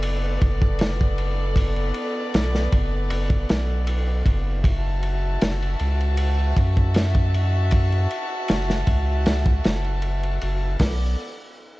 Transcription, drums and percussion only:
0.03 ride
0.42 kick, ride
0.62 kick
0.79 snare, ride
1.01 kick
1.18 ride
1.56 kick, ride
1.76 ride
1.94 ride
2.34 snare, ride
2.55 snare
2.72 kick, ride
3.10 ride
3.30 kick
3.49 snare, ride
3.87 ride
4.26 kick, ride
4.64 kick, ride
5.03 ride
5.41 snare, ride
5.62 ride
5.79 ride
6.00 ride
6.17 ride
6.57 kick, ride
6.77 kick
6.94 snare, ride
7.15 kick
7.34 ride
7.71 kick, ride
7.92 ride
8.11 ride
8.48 snare, ride
8.70 snare
8.87 kick, ride
9.26 snare, ride
9.46 kick
9.64 snare, ride
9.84 ride
10.02 ride
10.23 ride
10.41 ride
10.79 kick, snare, open hi-hat

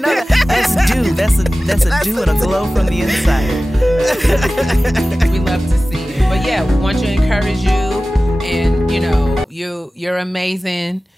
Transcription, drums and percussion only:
0.05 closed hi-hat
0.17 closed hi-hat
0.29 kick, closed hi-hat
0.54 cross-stick, closed hi-hat
0.67 closed hi-hat
0.79 kick, closed hi-hat
1.03 closed hi-hat
1.16 closed hi-hat
1.28 kick, cross-stick, closed hi-hat
1.52 cross-stick, closed hi-hat
1.65 closed hi-hat
1.77 kick, closed hi-hat
2.02 cross-stick, closed hi-hat
2.14 closed hi-hat
2.26 kick, closed hi-hat
2.51 cross-stick, closed hi-hat
2.63 closed hi-hat
2.76 kick, closed hi-hat
3.00 closed hi-hat
3.13 closed hi-hat
3.25 kick, cross-stick, closed hi-hat
3.50 cross-stick, closed hi-hat
3.62 closed hi-hat
3.74 kick, closed hi-hat
3.99 closed hi-hat
4.12 closed hi-hat
4.24 kick, closed hi-hat
4.49 cross-stick, closed hi-hat
4.61 closed hi-hat
4.73 kick, closed hi-hat
4.98 closed hi-hat
5.10 closed hi-hat
5.22 kick, cross-stick, closed hi-hat
5.47 cross-stick, closed hi-hat
5.59 closed hi-hat
5.71 kick, closed hi-hat
5.95 cross-stick, closed hi-hat
6.08 closed hi-hat
6.20 kick, closed hi-hat
6.44 cross-stick, closed hi-hat
6.57 closed hi-hat
6.69 kick, closed hi-hat
6.93 closed hi-hat
7.05 closed hi-hat
7.17 kick, cross-stick, closed hi-hat
7.42 cross-stick, closed hi-hat
7.54 closed hi-hat
7.66 kick, closed hi-hat
7.91 closed hi-hat
8.03 closed hi-hat
8.15 kick, closed hi-hat
8.40 cross-stick, closed hi-hat
8.52 closed hi-hat
8.64 kick, closed hi-hat
8.88 closed hi-hat
9.00 closed hi-hat
9.13 kick, cross-stick, closed hi-hat
9.37 cross-stick, closed hi-hat

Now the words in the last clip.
No, that's dew. That's a that's a dew and a glow from the inside. we love to see it. But yeah, we want to encourage you and you know, you you're amazing.